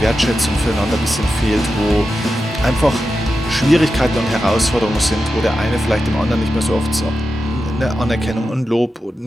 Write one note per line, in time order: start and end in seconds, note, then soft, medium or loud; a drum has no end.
0.04 0.14 F#1 medium
0.04 0.21 D2 medium
0.04 0.21 A2 medium
0.04 0.22 D3 medium
0.04 kick medium
0.04 open hi-hat medium
0.21 0.31 B1 loud
0.21 0.40 D2 medium
0.21 0.39 A2 loud
0.21 0.38 D3 medium
0.21 snare loud
0.21 open hi-hat medium
0.38 0.49 D1 medium
0.38 0.54 D2 medium
0.38 0.55 A2 medium
0.38 0.56 D3 medium
0.38 open hi-hat medium
0.55 0.65 D1 loud
0.55 0.74 D2 loud
0.55 0.73 A2 loud
0.55 0.73 D3 medium
0.55 kick loud
0.55 open hi-hat medium
0.72 0.82 D1 medium
0.72 0.88 D2 medium
0.72 0.89 A2 medium
0.72 0.89 D3 medium
0.72 open hi-hat medium
0.89 1.09 D1 medium
0.89 1.07 D2 medium
0.89 1.06 A2 medium
0.89 1.05 D3 loud
0.89 snare loud
0.89 open hi-hat medium
1.06 1.23 D2 medium
1.06 1.24 A2 medium
1.06 1.24 D3 medium
1.06 open hi-hat medium
1.23 1.44 D1 medium
1.23 1.41 D2 medium
1.23 1.40 A2 loud
1.23 1.39 D3 loud
1.23 kick loud
1.23 open hi-hat medium
1.40 1.56 D2 medium
1.40 1.57 A2 medium
1.40 1.57 D3 medium
1.40 kick medium
1.40 open hi-hat medium
1.56 1.66 B1 loud
1.56 1.74 D2 medium
1.56 1.73 A2 medium
1.56 1.73 D3 medium
1.56 snare loud
1.56 open hi-hat medium
1.74 1.84 A1 medium
1.74 1.90 D2 medium
1.74 1.89 A2 medium
1.74 1.90 D3 loud
1.74 open hi-hat medium
1.90 2.01 A1 loud
1.90 2.09 A2 medium
1.90 2.09 E3 medium
1.90 2.08 A3 loud
1.90 kick loud
1.90 open hi-hat medium
2.08 2.18 A1 medium
2.08 2.24 A2 medium
2.08 2.25 E3 medium
2.08 2.25 A3 loud
2.08 open hi-hat medium
2.24 2.42 A2 medium
2.24 2.45 A2 medium
2.24 2.41 E3 loud
2.24 2.41 A3 loud
2.24 snare loud
2.24 open hi-hat medium
2.41 2.58 A2 medium
2.41 2.59 E3 medium
2.41 2.60 A3 medium
2.41 open hi-hat medium
2.58 2.68 A1 medium
2.58 2.77 A2 loud
2.58 2.77 E3 loud
2.58 2.77 A3 loud
2.58 kick loud
2.58 open hi-hat medium
2.75 2.85 C#2 medium
2.75 2.93 E3 medium
2.75 2.95 A3 loud
2.75 kick medium
2.75 open hi-hat medium
2.79 2.93 A2 medium
2.92 3.02 G1 medium
2.92 3.10 A2 medium
2.92 3.09 E3 medium
2.92 3.09 A3 loud
2.92 snare loud
2.92 open hi-hat medium
3.09 3.20 A1 medium
3.09 3.27 A2 medium
3.09 3.27 E3 medium
3.09 3.28 A3 medium
3.09 open hi-hat medium
3.26 3.36 A1 medium
3.26 3.43 A2 medium
3.26 3.43 E3 medium
3.26 3.42 A3 medium
3.26 kick loud
3.26 open hi-hat medium
3.43 3.54 A1 medium
3.43 3.59 A2 medium
3.43 3.60 E3 medium
3.43 3.60 A3 medium
3.43 open hi-hat medium
3.60 3.80 A1 medium
3.60 3.78 A2 medium
3.60 3.77 E3 loud
3.60 3.76 A3 loud
3.60 snare loud
3.60 open hi-hat medium
3.78 3.93 A2 medium
3.78 3.94 E3 medium
3.78 3.94 A3 medium
3.78 open hi-hat medium
3.94 4.14 A1 medium
3.94 4.12 A2 medium
3.94 4.11 E3 loud
3.94 4.10 A3 loud
3.94 kick loud
3.94 snare medium
4.11 4.26 A2 medium
4.11 4.28 E3 medium
4.11 4.28 A3 medium
4.11 snare medium
4.27 4.38 G1 medium
4.27 4.45 A2 medium
4.27 4.44 E3 medium
4.27 4.43 A3 loud
4.27 snare medium
4.45 4.55 E2 medium
4.45 4.61 A2 medium
4.45 4.61 E3 medium
4.45 4.61 A3 medium
4.45 snare medium
4.62 4.71 D1 medium
4.62 4.94 D2 medium
4.62 4.97 A2 medium
4.62 4.99 D3 medium
4.62 kick loud
4.62 snare medium
4.95 8.27 D1 medium
4.95 8.45 D2 medium
4.95 8.47 A2 medium
4.95 kick loud
4.95 crash medium
4.99 8.49 D3 loud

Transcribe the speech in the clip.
Wertschätzung füreinander ein bisschen fehlt, wo einfach Schwierigkeiten und Herausforderungen sind, wo der eine vielleicht dem anderen nicht mehr so oft so eine Anerkennung und Lob